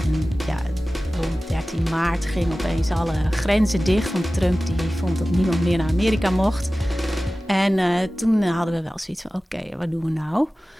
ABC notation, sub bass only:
X:1
M:4/4
L:1/16
Q:"Swing 16ths" 1/4=164
K:G#dor
V:1 name="Sub bass" clef=bass
B,,,6 B,,,4 F,,, =D,, F,,, F,,, B,,, z | z6 G,,,4 F,,, z G,,,2 A,,,2- | A,,,6 A,,,4 E,,, C,, z2 D,,2- | D,,6 D,,4 C,, z D,,2 B,,,2- |
B,,,6 B,,,2 =D,,2 F,,, B,,,4- B,,, | z16 |]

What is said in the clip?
En ja, rond 13 maart gingen opeens alle grenzen dicht. Want Trump die vond dat niemand meer naar Amerika mocht. En uh, toen hadden we wel zoiets van, oké, okay, wat doen we nou?